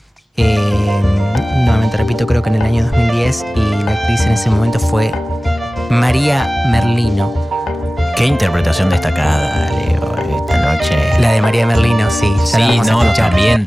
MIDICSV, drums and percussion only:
0, 0, Header, 1, 3, 480
1, 0, Start_track
1, 0, Key_signature, -2, "minor"
1, 0, Tempo, 630252
1, 306, Time_signature, 2, 2, 24, 8
1, 10331, End_track
2, 0, Start_track
2, 0, Title_t, "Bombo"
2, 311, Note_on_c, 9, 43, 69
2, 387, Note_off_c, 9, 43, 0
2, 551, Note_on_c, 9, 43, 54
2, 627, Note_off_c, 9, 43, 0
2, 787, Note_on_c, 9, 43, 67
2, 864, Note_off_c, 9, 43, 0
2, 1029, Note_on_c, 9, 37, 51
2, 1029, Note_on_c, 9, 43, 52
2, 1105, Note_off_c, 9, 37, 0
2, 1105, Note_off_c, 9, 43, 0
2, 1148, Note_on_c, 9, 43, 56
2, 1224, Note_off_c, 9, 43, 0
2, 1269, Note_on_c, 9, 43, 76
2, 1345, Note_off_c, 9, 43, 0
2, 1510, Note_on_c, 9, 43, 54
2, 1586, Note_off_c, 9, 43, 0
2, 1750, Note_on_c, 9, 43, 68
2, 1826, Note_off_c, 9, 43, 0
2, 1986, Note_on_c, 9, 37, 47
2, 1986, Note_on_c, 9, 43, 51
2, 2062, Note_off_c, 9, 37, 0
2, 2062, Note_off_c, 9, 43, 0
2, 2104, Note_on_c, 9, 43, 50
2, 2180, Note_off_c, 9, 43, 0
2, 2227, Note_on_c, 9, 43, 67
2, 2303, Note_off_c, 9, 43, 0
2, 2466, Note_on_c, 9, 43, 52
2, 2543, Note_off_c, 9, 43, 0
2, 2706, Note_on_c, 9, 43, 61
2, 2782, Note_off_c, 9, 43, 0
2, 2950, Note_on_c, 9, 37, 48
2, 2950, Note_on_c, 9, 43, 48
2, 3026, Note_off_c, 9, 37, 0
2, 3026, Note_off_c, 9, 43, 0
2, 3069, Note_on_c, 9, 43, 52
2, 3145, Note_off_c, 9, 43, 0
2, 3192, Note_on_c, 9, 43, 69
2, 3268, Note_off_c, 9, 43, 0
2, 3432, Note_on_c, 9, 43, 51
2, 3508, Note_off_c, 9, 43, 0
2, 3667, Note_on_c, 9, 43, 66
2, 3743, Note_off_c, 9, 43, 0
2, 3910, Note_on_c, 9, 37, 45
2, 3910, Note_on_c, 9, 43, 44
2, 3986, Note_off_c, 9, 37, 0
2, 3986, Note_off_c, 9, 43, 0
2, 4028, Note_on_c, 9, 43, 50
2, 4104, Note_off_c, 9, 43, 0
2, 4155, Note_on_c, 9, 43, 66
2, 4231, Note_off_c, 9, 43, 0
2, 4391, Note_on_c, 9, 43, 48
2, 4468, Note_off_c, 9, 43, 0
2, 4637, Note_on_c, 9, 43, 59
2, 4713, Note_off_c, 9, 43, 0
2, 4875, Note_on_c, 9, 37, 43
2, 4875, Note_on_c, 9, 43, 46
2, 4952, Note_off_c, 9, 37, 0
2, 4952, Note_off_c, 9, 43, 0
2, 4998, Note_on_c, 9, 43, 49
2, 5074, Note_off_c, 9, 43, 0
2, 5118, Note_on_c, 9, 43, 60
2, 5194, Note_off_c, 9, 43, 0
2, 5358, Note_on_c, 9, 43, 51
2, 5435, Note_off_c, 9, 43, 0
2, 5598, Note_on_c, 9, 43, 59
2, 5674, Note_off_c, 9, 43, 0
2, 5840, Note_on_c, 9, 37, 44
2, 5840, Note_on_c, 9, 43, 43
2, 5916, Note_off_c, 9, 37, 0
2, 5916, Note_off_c, 9, 43, 0
2, 5960, Note_on_c, 9, 43, 47
2, 6036, Note_off_c, 9, 43, 0
2, 6080, Note_on_c, 9, 43, 65
2, 6156, Note_off_c, 9, 43, 0
2, 6323, Note_on_c, 9, 43, 47
2, 6399, Note_off_c, 9, 43, 0
2, 6558, Note_on_c, 9, 43, 63
2, 6634, Note_off_c, 9, 43, 0
2, 6799, Note_on_c, 9, 37, 49
2, 6799, Note_on_c, 9, 43, 51
2, 6875, Note_off_c, 9, 37, 0
2, 6875, Note_off_c, 9, 43, 0
2, 6918, Note_on_c, 9, 43, 55
2, 6994, Note_off_c, 9, 43, 0
2, 7040, Note_on_c, 9, 43, 67
2, 7116, Note_off_c, 9, 43, 0
2, 7280, Note_on_c, 9, 43, 57
2, 7356, Note_off_c, 9, 43, 0
2, 7402, Note_on_c, 9, 43, 51
2, 7478, Note_off_c, 9, 43, 0
2, 7519, Note_on_c, 9, 43, 70
2, 7595, Note_off_c, 9, 43, 0
2, 7756, Note_on_c, 9, 37, 50
2, 7832, Note_off_c, 9, 37, 0
2, 7879, Note_on_c, 9, 43, 51
2, 7955, Note_off_c, 9, 43, 0
2, 8001, Note_on_c, 9, 43, 71
2, 8078, Note_off_c, 9, 43, 0
2, 8239, Note_on_c, 9, 43, 49
2, 8315, Note_off_c, 9, 43, 0
2, 8360, Note_on_c, 9, 43, 50
2, 8436, Note_off_c, 9, 43, 0
2, 8476, Note_on_c, 9, 43, 71
2, 8552, Note_off_c, 9, 43, 0
2, 8711, Note_on_c, 9, 37, 55
2, 8787, Note_off_c, 9, 37, 0
2, 8951, Note_on_c, 9, 43, 72
2, 9027, Note_off_c, 9, 43, 0
2, 9187, Note_on_c, 9, 43, 50
2, 9263, Note_off_c, 9, 43, 0
2, 9308, Note_on_c, 9, 43, 59
2, 9384, Note_off_c, 9, 43, 0
2, 9422, Note_on_c, 9, 43, 71
2, 9498, Note_off_c, 9, 43, 0
2, 9665, Note_on_c, 9, 37, 59
2, 9741, Note_off_c, 9, 37, 0
2, 9907, Note_on_c, 9, 43, 77
2, 9983, Note_off_c, 9, 43, 0
2, 10148, Note_on_c, 9, 43, 56
2, 10224, Note_off_c, 9, 43, 0
2, 10272, Note_on_c, 9, 43, 58
2, 10331, Note_off_c, 9, 43, 0
2, 10331, End_track
3, 0, Start_track
3, 0, Title_t, "Drums"
3, 7994, Note_on_c, 9, 82, 84
3, 8070, Note_off_c, 9, 82, 0
3, 8472, Note_on_c, 9, 82, 86
3, 8548, Note_off_c, 9, 82, 0
3, 8944, Note_on_c, 9, 82, 85
3, 9020, Note_off_c, 9, 82, 0
3, 9427, Note_on_c, 9, 82, 88
3, 9503, Note_off_c, 9, 82, 0
3, 9901, Note_on_c, 9, 82, 83
3, 9977, Note_off_c, 9, 82, 0
3, 10331, End_track
0, 0, End_of_file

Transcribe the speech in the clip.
Eh, nuevamente repito, creo que en el año 2010 y la actriz en ese momento fue María Merlino. Qué interpretación destacada, Leo, esta noche. La de María Merlino, sí. Ya sí, no, no, también,